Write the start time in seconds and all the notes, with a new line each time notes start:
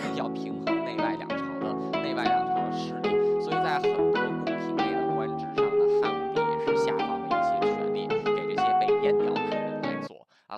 Already playing: C#4
0.03 F#1 E3 A3 C#4 F#4
0.51 F#1
0.67 E4
0.98 E1 D#4
1.30 F#1 C#4
1.61 F#1 E3 A3 C#4 F#4
1.93 E1 E4
2.25 B1 F#4
2.56 E2 E3 G#3 B3 F#4
3.04 G#2 G#4
3.51 E2 F#4
3.83 E3 G#4
3.99 E3
4.14 E3 G#3 B3 F#4 B4
4.30 E2
4.47 E4
4.77 D#2 D#3 A#3 C#4 G4
5.09 D#2
5.57 C#2 G#4
6.04 D#2 G4
6.35 D#2 A#4
6.66 C#2 D#3 A#3 C#4 G4 A#4
6.99 D#2 G4
7.30 D#2 F4
7.61 G#1 D#3 G#3 B3 G#4
8.09 B1 A4
8.26 G#4
8.57 G#1 F#4
8.88 G#2 G#4
9.04 G#2
9.19 D#3 G#3 B3 G#4
9.36 G#1 A4
9.52 D#4
9.83 B1 C#4